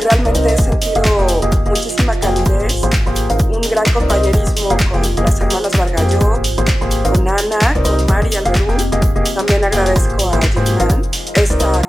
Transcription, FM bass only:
0.25 C2
0.35 C2
0.58 F1
0.95 F1
1.19 F1
1.42 F1
1.66 F1
2.22 F1
2.46 G#1
2.83 G#1
3.06 G#1
3.30 G#1
4.00 C2
4.10 C2
4.33 F1
4.70 F1
4.94 F1
5.17 F1
5.41 F1
5.97 F2
6.21 G#1
6.58 G#1
6.81 G#1
7.05 G#1
7.75 C2
7.85 C2
8.08 F1
8.45 F1
8.69 F1
8.92 F1
9.16 F1
9.72 F1
9.96 G#1
10.33 G#1
10.56 G#2
10.80 G#1
11.50 C2
11.60 C2

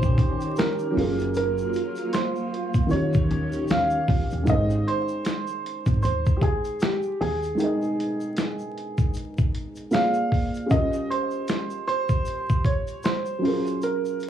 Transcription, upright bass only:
Already playing: A#1
0.97 F#1
2.75 D#2
2.92 D#3
3.31 D#2
3.71 D#2
4.09 C#2
4.33 D#2
4.48 G#1
5.87 G#1
6.05 D#2
7.21 D#2

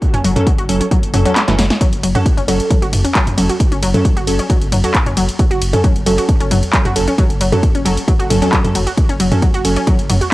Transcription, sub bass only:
0.14 F#1
0.24 F#1
0.58 F#1
0.69 F#1
1.03 F#1
1.14 F#1
1.48 F#1
1.58 F#1
1.93 F#1
2.03 F#1
2.37 F#1
2.48 F#1
2.82 F#1
2.93 F#1
3.27 F#1
3.38 F#1
3.72 F#1
3.82 F#1
4.17 F#1
4.27 F#1
4.61 F#1
4.72 F#1
5.06 F#1
5.17 F#1
5.51 F#1
5.62 F#1
5.96 F#1
6.06 F#1
6.41 F#1
6.51 F#1
6.85 F#1
6.96 F#1
7.30 F#1
7.41 F#1
7.75 F#1
7.86 F#1
8.20 F#1
8.30 F#1
8.64 F#1
8.75 F#1
9.09 F#1
9.20 F#1
9.54 F#1
9.65 F#1
9.99 F#1
10.09 F#1

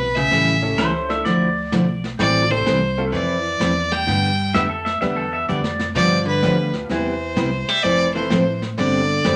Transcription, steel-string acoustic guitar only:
0.31 E3 G3 C#4 E4 A4
0.78 E3 G3 C#4 E4 A4
1.26 D3 F3 A3 E4
1.72 D3 F3 A3 E4
2.19 E3 G3 C4 E4 A4
2.66 E3 G3 C4 E4 A4
3.13 F3 C4 E4 A4
3.60 F3 C4 E4 A4
4.07 D3 G3 B3 D4 G4
4.54 D3 G3 B3 D4 G4
5.01 D3 G3 B3 D4 G4
5.48 D3 G3 B3 D4 G4
5.96 D3 F3 B3 D4 G4
6.43 D3 F3 B3 D4 G4
6.89 C3 G3 B3 E4 G4
7.36 C3 G3 B3 E4 G4
7.84 F3 C4 E4 A4
8.30 F3 C4 E4 A4
8.77 C3 G3 C4 D4 G4
9.24 C3 G3 C4 D4 G4

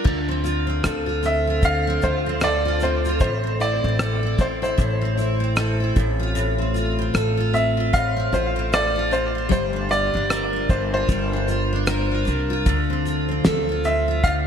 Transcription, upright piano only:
1.26 E5
1.65 F5
2.03 C5
2.44 D5
2.83 C5
3.21 C5
3.61 D5
4.41 C5
4.63 C5
7.54 E5
7.94 F5
8.34 C5
8.74 D5
9.13 C5
9.52 C5
9.91 D5
10.70 C5
10.94 C5
13.85 E5
14.24 F5

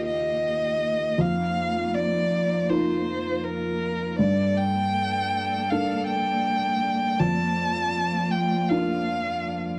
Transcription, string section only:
Already playing: A#3 G4 F5
1.19 D#4 F4
4.19 A#3 A4 D5
7.21 F4

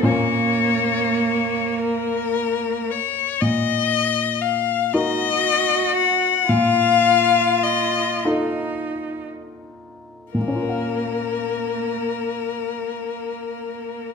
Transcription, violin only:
0.05 C#5
1.80 A#4
2.91 C#5
3.41 D#5
4.42 F5
4.93 D#5
5.96 F#5
6.49 F5
7.63 D#5
10.34 A#4

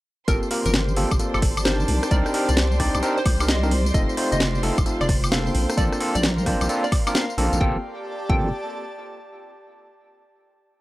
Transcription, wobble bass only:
0.28 G1
0.66 G1
1.12 G1
1.34 G1
1.88 C2
2.11 C2
2.49 C2
2.95 C2
3.26 C2
3.94 F1
4.32 F1
4.78 F1
5.01 F1
5.55 A#1
5.78 A#1
6.15 A#1
6.61 A#1
7.38 A#1
7.53 A#1
7.61 G1
8.30 G1

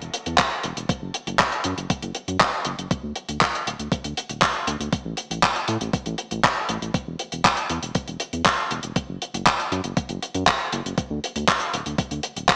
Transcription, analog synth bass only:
0.01 E1
0.26 E2
0.64 E1
0.77 E1
1.02 F#1
1.27 F#1
1.65 F#2
1.77 F#1
2.03 F#1
2.28 F#2
2.65 F#1
2.78 F#1
3.03 D2
3.29 D2
3.67 D1
3.79 D2
4.04 D2
4.29 D1
4.67 D2
4.80 D2
5.05 A1
5.31 A1
5.68 A2
5.81 A1
6.06 A1
6.31 A1
6.69 A1
6.82 A1
7.07 E1
7.32 E1
7.70 E2
7.83 E1
8.08 E1
8.33 E2
8.71 E1
8.84 E1
9.09 F#1
9.34 F#1
9.72 F#2
9.84 F#1
10.09 F#1
10.35 F#2
10.73 F#1
10.85 F#1
11.10 D2
11.36 D2
11.73 D1
11.86 D2
12.11 D2
12.36 D1

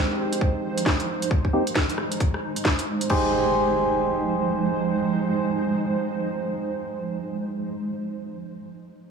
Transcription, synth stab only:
Already playing: G#3 C4 D#4 G4
1.53 A#3 C4 D#4 G4
3.10 D#4 G4 G#4 C5

